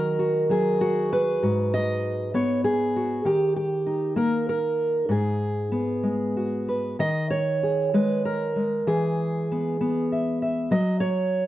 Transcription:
Already playing: D#3 F#3 F#4 A#4 D#5
0.19 F#4
0.49 F#3 G#4
0.81 F#4
1.13 B4
1.43 G#2 F#4
1.74 D#5
2.34 B3 C#5
2.64 G#4
2.96 F#4
3.25 D#3 G4
3.56 G4
3.86 D#4
4.16 A#3 A#4
4.49 A#4
5.09 G#2 G#4
5.72 B3
6.03 G#3
6.37 F#4
6.69 B4
6.99 D#3 D#5
7.30 C#5
7.63 G#4
7.94 G#3 B4
8.25 A#4
8.56 G#3
8.87 E3 G#4
9.52 B3
9.81 B3
10.12 E5
10.42 E5
10.71 F#3 D#5
11.00 C#5

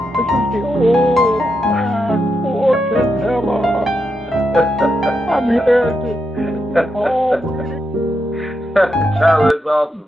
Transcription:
Already playing: C2 F3 C4 G#4 A#5 C6
0.15 C6
0.29 C#2 A#5
0.74 F3 C#4 G#4
0.94 G#5
1.17 C6
1.40 A#5
1.63 G#2 G#5
2.08 F3 C#4 G#4
2.73 C#5
2.95 C2 D#5
3.43 G#3 D#4 G#4
3.64 F5
3.86 G5
4.32 C#2 E5
4.55 G#5
4.79 G#3 C#4 A#4 A#5
5.03 G5
5.29 F5
5.56 E5
5.82 D#2 D#5
6.36 G#3 C4 G#4
7.43 D#2
7.94 G3 A#3 A#4
8.93 G#1 G#5
9.04 G5
9.16 F5
9.27 G5
9.40 D#3 G#3 C4 G#4 F5

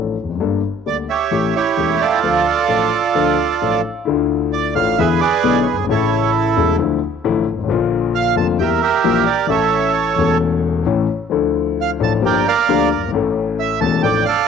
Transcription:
Already playing: A1 A2 F3 A3 D4 A4
0.24 E2
0.29 F2
0.35 F#2
0.40 G1 G2 G3 A#3 D4 A4
0.86 D2 D3 G3 A#3 D4 A4 D5
1.09 G4 C#5 E5
1.31 A1 A2 E3 A3 C#4 G4
1.56 E4 G4 C#5
1.77 E1 E2 E3 A3 C#4 G4
2.01 F4 A4 D5
2.23 D2 D3 F3 A3 D4 A4
2.68 A1 A2 F3 A3 D4 A4
3.15 D2 D3 F3 A3 D4 A4
3.62 A1 A2 F3 A3 D4 A4
4.05 D2 D3 A3 D4 E4
4.09 F4
4.53 D5
4.75 A1 A2 E3 A3 D4 F4 F5
4.98 E2 D3 E3 G#3 B3 E4 G#4 B4 E5
5.20 G#4 B4 D5
5.44 B1 B2 D3 G#3 B3 E4
5.61 C#5
5.66 B4
5.72 F#1
5.78 G1
5.84 G#1 C#3
5.89 A1 A2 E3 A3 E4 A4 C#5
6.56 E1 E2 C#3 E3 A3 E4
6.79 D2 D3 F3 A3 E4
7.24 A1 A2 D3 F3 A3 E4
7.53 G1
7.58 G#1
7.64 A1
7.68 A#1 A#2 D3 F3 A#3 F4
8.15 F5
8.36 F1 F2 D3 F3 A#3 F4 A5
8.59 E2 E3 G3 A#3 G4 A#4 E5 G5
8.81 G4 A#4 E5
9.04 A#1 A#2 E3 G3 A#3 G4
9.26 D5
9.47 A1 A2 E3 A3 C#4 E5
9.51 A4 C#5
10.16 E1 E2 E3 A3 C#4
10.20 A4
10.86 A1 A2 E3 A3 C#4 A4
11.30 D2 D3 F3 D4 E4 A4
11.81 F5
11.99 A1 A2 F3 D4 E4 A4 A5
12.22 G1 G2 F3 A#3 D4 G4 A#4 G5
12.26 D5
12.48 A#4 D5 F5
12.69 D2 D3 F3 A#3 D4 G4
12.92 D5
12.96 F#1
13.02 G1
13.08 G#1 E3
13.13 A1 A2 A3 C#4 A4
13.59 E5
13.81 E1 E2 E3 A3 C#4 A4 A5
14.03 A1 A2 F3 A3 D4 A4 D5 G5
14.25 A4 D5 F5

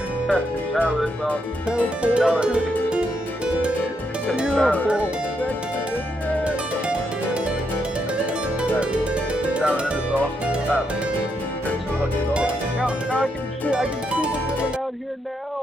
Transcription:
Already playing: B4
0.06 E1 E3 B3 D4 G#4 B4
0.30 D2 E3 B3 D4 G#4 B4
0.45 B3 D4 G#4
0.54 C2 E3 B3 D4 B4
0.59 G#4
0.78 B1 E3 B3 D4 G#4 B4
1.03 A1 E3 G3 C4 E4
1.07 A4
1.29 E3 G3 C4 E4 A4
1.43 C4 E4 A4
1.52 E2 E3 G3 C4 E4 A4
1.67 F5
1.78 E3 G3 C4 E4 A4 E5
1.92 D5
2.02 A1 E3 G3 C4 E4 A4 C5
2.16 A4
2.27 E3 G3 C4 E4 A4 B4
2.41 C4 E4 G#4 A4
2.52 E2 E3 G3 C4 E4 A4
2.76 E3 G3 C4 E4 A4
2.92 F4
3.01 A1 E3 G3 C4 E4 A4
3.26 E3 G3 C4 E4 A4
3.40 C4 E4 A4 B4
3.50 E2 E3 G3 C4 E4 A4
3.64 C5
3.75 E3 G3 C4 E4 A4
3.99 A1 E3 G3 C4 E4 A4
4.14 D5
4.21 E3 G3 C4 E4 A4
4.37 C4 E4 A4 E5
4.48 E2 E3 G3 C4 E4 A4
4.72 E3 G3 C4 E4 A4
4.90 D5
4.99 D2 D3 F3 C4 D4 A4
5.13 F5
5.23 D3 F3 C4 D4 A4
5.38 C4 D4 A4
5.48 A1 D3 F3 C4 D4 A4
5.63 F5
5.72 D3 F3 C4 D4 A4
5.87 G5
5.95 D2 D3 F3 C4 D4 A4
6.21 D3 F3 C4 D4 A4
6.35 C4 D4 A4
6.46 A1 D3 F3 C4 D4 A4 C5
6.59 D5
6.71 D3 F3 C4 D4 A4 E5
6.84 F5
6.95 A1 E3 G3 C4 E4 A4 E5
7.11 G4
7.22 E3 G3 C4 E4 A4 B4
7.35 C4 E4 A4 E5
7.45 E1 E3 G3 C4 E4 A4 D5
7.59 G4
7.69 E3 G3 C4 E4 A4 B4
7.85 E5
7.93 A1 E3 G3 C4 E4 A4 D5
8.09 C5
8.18 E3 G3 C4 E4 A4 D5
8.28 E4 A4 E5
8.33 C4 D5
8.43 E1 E3 G3 C4 E4 A4 C5
8.59 B4
8.68 E3 G3 C4 E4 A4
8.82 G4
8.92 F1 F3 C4 D#4 A4
9.06 C5
9.17 F3 C4 D#4 A4 D5
9.30 C4 D#4 A4 B4
9.42 C2 F3 C4 D#4 A4 C5
9.56 D5
9.66 F3 C4 D#4 A4 D#5
9.79 E5
9.90 E1 E3 B3 D4 G#4 B4 D5
10.16 E3 B3 D4 G#4 B4
10.29 B3 D4 G#4
10.40 B1 E3 B3 D4 G#4 B4 F5
10.54 E5
10.63 E3 B3 D4 G#4 B4 D5
10.88 A1 E3 G3 C4 E4 A4 C5
11.02 C5
11.13 A1 E3 G3 C4 E4 A4
11.29 C4 E4 A4
11.37 G1 E3 G3 C4 E4
11.42 A4
11.63 F1 E3 G3 C4 E4 A4
11.87 E1 E3 B3 D4 G#4 B4
12.11 D2 E3 B3 D4 G#4 B4
12.24 B3 D4 G#4
12.35 C2 E3 B3 D4 G#4 B4 F5
12.49 E5
12.59 B1 E3 B3 D4 G#4 B4 D5
12.86 A1 E3 G3 C4 E4 A4 C5
13.01 C5
13.10 E3 G3 C4 E4 A4
13.24 C4 E4 A4
13.35 E1 E3 G3 C4 E4 A4
13.60 E3 G3 C4 E4 A4
13.73 D5
13.84 A1 E3 G3 C4 E4 A4 C5
13.92 E5
14.02 G5
14.08 E3 G3 C4 E4 A4 B5
14.22 C4 E4 A4 A5
14.32 E1 E3 G3 C4 E4 A4 G5
14.49 B4
14.56 E3 G3 C4 E4 A4 E5

